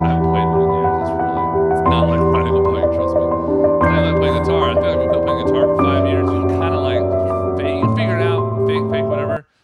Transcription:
Already playing: E2 B5
0.02 F#5
0.19 G4
0.36 B5
0.53 G4
0.69 B5
0.84 F#5
1.01 E5
1.19 F#5
1.37 B5
1.53 G4
1.71 F#5
1.86 E2 C6
2.02 D5
2.18 G4
2.34 C6
2.50 G4
2.65 C6
2.83 D5
2.98 C5
3.16 D5
3.31 C6
3.48 D4 G4
3.64 D5
3.81 E2 C6 D6 G6
3.86 C7
3.97 D5
4.13 G4
4.29 C6
4.44 G4
4.62 C6
4.77 D5
4.93 C5
5.10 D5
5.28 C6
5.45 D4 G4
5.63 D5
5.79 F#2 D6
5.95 E5
6.12 F#4
6.28 D6
6.44 F#4
6.61 D6
6.77 E5
6.95 D5
7.12 E5
7.30 D6
7.47 F#4
7.64 E5
7.82 A2 C6
7.99 E5
8.19 G4
8.38 C6
8.57 G4
8.76 C6
8.92 E5
9.11 D5
9.29 E5

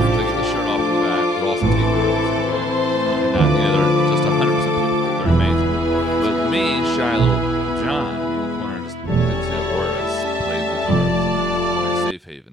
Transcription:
Already playing: A1 A2 F3 A3 D4 F4 G4 A4 A5 D6
0.13 A4
0.34 D4 F4
0.57 D4
0.76 F3 A3 A4 A5 D6
0.80 F4
0.98 D4
1.19 F4
1.41 A4
1.62 A1 A2 E3 A3 C4 E4 A4 A5 C6
1.84 C4
2.05 C4 E4
2.27 A4
2.48 E4 A4 C6
2.52 E3 C5 A5
2.71 C4
2.93 A3 E4
3.14 C4
3.36 D2 D3 F3 A3 F4 B4 A5 D6
3.59 D4
3.83 D4 F4
4.06 A4
4.27 F3 F4 A4 A5 D6
4.54 D4
4.78 A3 F4
5.02 D4 G4
5.22 E1 E3 B3 E4 B5 E6
5.27 E2 E3 G#4 B4
5.52 G#3
5.75 B3
6.00 E4
6.24 B3 E5
6.47 G#3
6.71 E3 E4
6.95 G#3
7.19 B1 B2 B3
7.43 E4
7.67 B3
7.88 G#3
8.12 E3 E5
8.36 G#3
8.60 B3 E4
8.85 E4
9.08 E1 E2 G3 A3 G4 C#5 A5 E6
9.31 C#4
9.53 A3 E4
9.77 G4
9.99 E4 E5
10.22 C#4
10.44 A3 G4
10.66 C#4
10.88 F1 F2 F3 F4 D5 D6
11.12 A3
11.33 A3 D4
11.57 F4
11.77 F3 D4 D5
12.03 A3

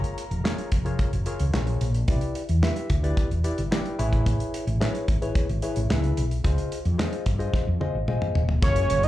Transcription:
Already playing: F4 G#4 A#4 C#5
0.04 closed hi-hat
0.18 closed hi-hat
0.31 F1, closed hi-hat
0.44 F4 G#4 A#4 C#5, snare, clap
0.58 closed hi-hat
0.72 F1, kick, closed hi-hat
0.85 F4 G#4 A#4 C#5, closed hi-hat
0.99 kick, closed hi-hat
1.13 F#1, closed hi-hat
1.26 F4 G#4 A#4 C#5, closed hi-hat
1.40 C#2, closed hi-hat
1.53 A#1 F4 G#4 A#4 C#5, snare, clap
1.67 closed hi-hat
1.81 A#1, closed hi-hat
1.95 closed hi-hat
2.08 C2 E4 G4 B4 D5, kick, closed hi-hat
2.21 closed hi-hat
2.35 closed hi-hat
2.49 E2, closed hi-hat
2.62 E4 G4 B4 E5, snare, clap
2.76 closed hi-hat
2.90 D2, kick, closed hi-hat
3.03 E4 G4 B4 D5, closed hi-hat
3.17 kick, closed hi-hat
3.31 E1, closed hi-hat
3.44 E4 G4 B4 D5, closed hi-hat
3.58 G1, closed hi-hat
3.71 E4 G4 B4 D5 G5, snare, clap
3.86 closed hi-hat
3.99 A1 E4 G#4 B4 C#5 E5, closed hi-hat
4.13 kick, closed hi-hat
4.26 kick, closed hi-hat
4.40 closed hi-hat
4.54 closed hi-hat
4.67 A1, closed hi-hat
4.80 E4 G#4 B4 C#5, snare, clap
4.95 closed hi-hat
5.08 G#1, kick, closed hi-hat
5.22 E4 G#4 B4 C#5, closed hi-hat
5.35 kick, closed hi-hat
5.49 G#1, closed hi-hat
5.62 E4 G#4 B4 C#5, closed hi-hat
5.76 A1, closed hi-hat
5.90 C#2 E4 G#4 B4 E5, snare, clap
6.04 closed hi-hat
6.17 B1, closed hi-hat
6.31 closed hi-hat
6.44 C#2 F4 G#4 C5 D#5, kick, closed hi-hat
6.58 closed hi-hat
6.72 closed hi-hat
6.85 F2, closed hi-hat
6.98 F4 G#4 C5 D#5, snare, clap
7.13 closed hi-hat
7.26 G2, kick, closed hi-hat
7.39 F4 G#4 C5 D#5, closed hi-hat
7.54 kick, snare
7.67 F2
7.80 F4 G#4 C5 D#5, high tom
7.95 G#1
8.08 F4 G#4 C5 D#5, mid tom
8.22 mid tom
8.35 D#1, floor tom
8.49 floor tom
8.62 F#1 F#3 G#3 A#3 F4 G#4 A#4 C#5, kick, closed hi-hat
8.76 closed hi-hat
8.90 F#1, closed hi-hat
9.03 D#5, closed hi-hat

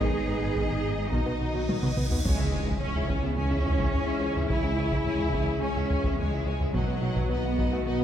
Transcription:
Already playing: D#3 B3 D#4 D#5
0.00 G#1 D#3 G#4 C#5, taiko, cymbal swell
0.14 G#3
0.28 G#1 G#2 B3 B4
0.41 G#1 G#2 G#3
0.56 G#1 G#2 D#3 D#5, taiko
0.69 G#1 G#2 G#3
0.83 G#1 G#2 B3
0.98 G#2
1.12 B1 B2 D#3 D#4 F#4 D#5, taiko
1.26 B1 F#3 B3
1.40 B1 B2 B3
1.54 B1 B2 F#3
1.68 B1 B2 D#3, taiko high
1.82 B1 F#3 B3, taiko mid
1.97 B1 B3, taiko mid
2.10 B1 F#3 B3, taiko low
2.24 C#2 E3 G#3 C#4 E4 G#4 C#5 G#5, taiko, impact
2.39 C#3 E4 G#4 E5
2.52 C#2 C#4 C#5 G#5
2.67 C#2 E4 G#4 E5, taiko
2.80 C#2 C#4 C#5 G#5
2.95 C#2 E4 G#4 E5, taiko low
3.08 C#2 C#4 C#5 G#5, taiko
3.22 C#3 B3 E4 G#4 E5
3.36 C#2 C#4 C#5 G#5
3.51 C#3 E4 G#4 E5, taiko low
3.64 C#2 C#4 C#5 G#5, taiko low
3.78 C#2 E4 G#4 E5, taiko
3.92 C#2 C#4 C#5 G#5, taiko low
4.06 C#2 E4 G#4 E5
4.20 C#2 C#4 C#5 G#5
4.34 C#2 E4 G#4 E5, taiko low
4.49 C#2 C#4 E4 C#5 G#5, taiko
4.63 C#3 E4 G#4 E5
4.77 C#2 C#4 C#5 G#5
4.91 C#2 E4 G#4 E5, taiko
5.05 C#2 C#4 C#5 G#5
5.20 C#2 E4 G#4 E5, taiko low
5.33 C#2 C#4 C#5 G#5, taiko
5.48 C#3 E4 G#4 E5
5.61 C#2 C#4 C#5 G#5
5.76 C#3 E4 G#4 E5, taiko low
5.90 C#2 C#4 C#5 G#5, taiko low
6.03 C#2 E4 G#4 E5, taiko
6.17 C#2 G#3 C#4 C#5 G#5, taiko low
6.32 C#2 E4 G#4 E5
6.46 C#2 C#4 C#5 G#5
6.60 C#2 E4 G#4 E5, taiko low
6.73 B1 B2 D#3 F#3 B3 D#4 F#4 B4 D#5 F#5, taiko
6.88 B3 F#4 D#5 F#5
7.02 B2 D#4 D#5 F#5
7.15 B2 F#4 D#5 F#5, taiko
7.29 B1 B2 B3 D#4 D#5 F#5
7.44 B2 F#4 D#5 F#5
7.59 B2 D#4 D#5 F#5, taiko
7.72 A3 B3 F#4 D#5 F#5
7.86 B1 B2 B3 D#4 D#5 F#5
8.00 B3 D#5

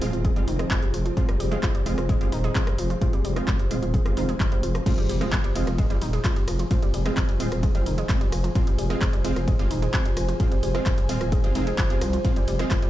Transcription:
Already playing: F3 C4 F4 G#4 C5 G#5
0.01 D#1 G#3 C4 F4, open hi-hat
0.13 D#1 F3, closed hi-hat
0.25 G#3, kick, closed hi-hat
0.36 G3 G#3 C4 F4, closed hi-hat
0.48 F1 D#3, open hi-hat
0.59 G#3, cross-stick, closed hi-hat
0.71 F3 G#3 C4 F4, kick, clap, closed hi-hat
0.82 G3, closed hi-hat
0.94 F1 F3, open hi-hat
1.06 F3, closed hi-hat
1.17 F3 G#3 C4 F4, kick, closed hi-hat
1.29 G3, cross-stick, closed hi-hat
1.40 F1 G3, open hi-hat
1.51 G#3 C4 F4, closed hi-hat
1.63 F3, kick, clap, closed hi-hat
1.75 G3, closed hi-hat
1.86 F1 G#3 C4 F4, open hi-hat
1.98 F1 F3, cross-stick, closed hi-hat
2.09 G#3, kick, closed hi-hat
2.21 G3 G#3 C4 F4, closed hi-hat
2.32 D#1 D#3, open hi-hat
2.44 G#3, closed hi-hat
2.55 F3 G#3 C4 F4, kick, clap, closed hi-hat
2.67 G3, cross-stick, closed hi-hat
2.78 F1 F3, open hi-hat
2.90 F3, closed hi-hat
3.01 F3 G#3 C4 F4, kick, closed hi-hat
3.13 G3, closed hi-hat
3.25 F1 G3, open hi-hat
3.36 G#3 C4 F4, cross-stick, closed hi-hat
3.48 F3, kick, clap, closed hi-hat
3.59 G3, closed hi-hat
3.71 D#1 G#3 C4 F4, open hi-hat
3.82 D#1 F3, closed hi-hat
3.94 G#3, kick, closed hi-hat
4.06 G3 G#3 C4 F4, cross-stick, closed hi-hat
4.17 F1 D#3 G#3 C4 F4, open hi-hat
4.29 G#3, closed hi-hat
4.40 F3, kick, clap, closed hi-hat
4.52 G3 G#3 C4 F4, closed hi-hat
4.63 F1 F3, open hi-hat
4.75 F3, cross-stick, closed hi-hat
4.86 F3 G#3 C4 F4, kick, closed hi-hat, crash, ride, impact
4.98 G3, closed hi-hat, ride
5.05 F1 G3 G#4, open hi-hat, ride
5.21 G#3 C4 F4, cross-stick, closed hi-hat, ride
5.32 F3, kick, clap, closed hi-hat, ride
5.44 G3, closed hi-hat, ride
5.50 G#5
5.55 F1 G#3 C4 F4, open hi-hat, ride
5.67 F1 F3, cross-stick, closed hi-hat, ride
5.73 C5
5.78 G#3, kick, closed hi-hat, ride
5.90 G3 G#3 C4 F4, closed hi-hat, ride
6.01 D#1 D#3, open hi-hat, ride
6.13 G#3, closed hi-hat, ride
6.25 F3 G#3 C4 F4, kick, clap, closed hi-hat, ride
6.36 G3, closed hi-hat, ride
6.48 F1 F3, cross-stick, open hi-hat, ride
6.59 F3, closed hi-hat, ride
6.71 F3 G#3 C4 F4, kick, closed hi-hat, ride
6.82 G3, closed hi-hat, ride
6.94 F1 G3, open hi-hat, ride
7.06 G#3 C4 F4, cross-stick, closed hi-hat, ride
7.17 F3, kick, clap, closed hi-hat, ride
7.29 G3, closed hi-hat, ride
7.40 D#1 G#3 C4 F4, open hi-hat, ride
7.52 D#1 F3, cross-stick, closed hi-hat, ride
7.63 G#3, kick, closed hi-hat, ride
7.75 G3 G#3 C4 F4, closed hi-hat, ride
7.86 F1 D#3, open hi-hat, ride
7.98 G#3, closed hi-hat, ride
8.09 F3 G#3 C4 F4, kick, clap, closed hi-hat, ride
8.21 G3, closed hi-hat, ride
8.32 F1 F3, cross-stick, open hi-hat, ride
8.44 F3, closed hi-hat, ride
8.55 F3 G#3 C4 F4, kick, closed hi-hat, ride
8.67 G3, closed hi-hat, ride
8.78 F1 G3, open hi-hat, ride
8.90 G#3 C4 F4, cross-stick, closed hi-hat, ride
9.01 F3, kick, clap, closed hi-hat, ride
9.13 G3, closed hi-hat, ride
9.24 F1 G#3 C4 F4, open hi-hat, ride
9.36 F1 F3, cross-stick, closed hi-hat, ride
9.48 G#3, kick, closed hi-hat, ride
9.59 G3 G#3 C4 F4, closed hi-hat, ride
9.71 D#1 D#3, open hi-hat, ride
9.82 G#3, closed hi-hat, ride
9.94 F3 G#3 C4 F4, kick, clap, closed hi-hat, ride
10.05 G3, closed hi-hat, ride
10.17 F1 F3, cross-stick, open hi-hat, ride
10.28 F3, closed hi-hat, ride
10.40 F3 G#3 C4 F4, kick, closed hi-hat, ride
10.52 G3, closed hi-hat, ride
10.63 F1 G3, open hi-hat, ride
10.74 G#3 C4 F4, cross-stick, closed hi-hat, ride
10.86 F3, kick, clap, closed hi-hat, ride
10.98 G3, closed hi-hat, ride
11.09 D#1 G#3 C4 F4, open hi-hat, ride
11.21 D#1 F3, cross-stick, closed hi-hat, ride
11.32 G#3, kick, closed hi-hat, ride
11.44 G3 G#3 C4 F4, closed hi-hat, ride
11.55 F1 D#3 G#3 C4 F4, open hi-hat, ride
11.67 G#3, closed hi-hat, ride
11.78 F3, kick, clap, closed hi-hat, ride
11.90 G3 G#3 C4 F4, closed hi-hat, ride
12.01 C2 F3, cross-stick, open hi-hat, ride
12.13 F3, closed hi-hat, ride
12.24 F3 G#3 C4 F4, kick, closed hi-hat, ride
12.36 G3, closed hi-hat, ride
12.48 F1 G3, open hi-hat, ride
12.59 G#3 C4 F4, cross-stick, closed hi-hat, ride
12.71 F3, kick, clap, closed hi-hat, ride
12.82 G3, closed hi-hat, ride

